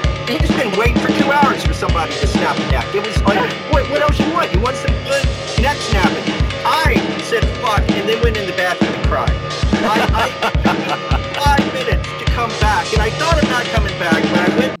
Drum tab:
RD |xxx-x-x-xxxxxxx-|x---x-x-x-x-x-x-|xxx-x-x-x-x--x--|x---x-x-x-x-x-x-|
HH |----------------|--o-------------|------------o--o|--o-------------|
SD |----o---ooo-o---|----o-o-----oo--|----o-----------|----o-o-----oo--|
BD |o--o---o------o-|o--o---o---o----|o--o---o--o--o--|o--o---o---o----|

RD |xxx-x-x-x-xxxxx-|x---x-x-x-x-x-x-|xxx-x-x-x-x--x--|x---x-x-x-xxxxx-|
HH |----------------|--o-------------|------------o--o|--o-------------|
SD |----o-------o---|----o-o-----oo--|----o-----------|----o-----ooooo-|
BD |o--o---o------o-|o--o---o---o----|o--o---o--o--o--|o--o---o--------|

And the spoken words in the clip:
Because He's been waiting for two hours for somebody to snap a neck. It was like, what, what else you want? You want some good neck snapping? I said fuck and then went in the bathroom and cried. I, I, it took me five minutes to come back, and I thought of not coming back, but I went